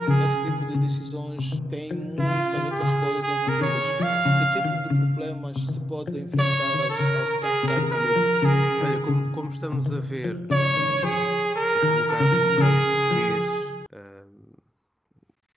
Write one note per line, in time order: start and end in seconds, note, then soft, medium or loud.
0.08 0.31 C#3 medium
0.08 0.58 G#4 medium
0.48 0.71 D#3 medium
0.75 0.98 C#3 medium
1.39 1.51 C3 medium
1.52 1.75 D#3 medium
1.91 2.14 F3 medium
2.18 2.41 C#3 medium
2.18 2.67 F4 medium
2.57 2.80 D#3 medium
2.71 3.19 G#4 medium
2.82 3.05 C#3 medium
3.23 3.50 G#4 medium
3.47 3.59 C3 medium
3.47 3.61 A#4 medium
3.61 3.84 D#3 medium
3.61 4.04 C#5 medium
4.00 4.23 F3 medium
4.00 4.79 F5 medium
4.25 4.48 C#3 medium
4.65 4.88 D#3 medium
4.90 5.14 C#3 medium
5.56 5.67 C3 medium
5.69 5.92 D#3 medium
6.07 6.31 F3 medium
6.34 6.57 C#3 medium
6.39 6.85 C#5 loud
6.74 6.97 D#3 medium
6.90 7.36 A#4 medium
6.99 7.22 C#3 medium
7.43 7.65 G#4 medium
7.63 7.75 C3 medium
7.68 7.79 A#4 medium
7.76 8.00 D#3 medium
7.91 8.46 A#4 medium
8.16 8.39 F3 medium
8.42 8.65 C#3 medium
8.42 8.96 G#4 medium
8.81 9.04 D#3 medium
9.08 9.31 C#3 medium
9.72 9.84 C3 medium
9.86 10.09 D#3 medium
10.24 10.48 F3 medium
10.50 10.73 C#3 medium
10.50 11.06 C#5 loud
10.76 11.00 D#3 medium
11.03 11.26 F3 medium
11.03 11.55 G#4 medium
11.56 12.04 A#4 medium
11.82 12.05 D#3 medium
12.10 12.63 A#4 medium
12.20 12.31 C#3 medium
12.32 12.56 F3 medium
12.58 12.81 C#3 medium
12.58 13.64 G#4 medium
13.11 13.34 F3 medium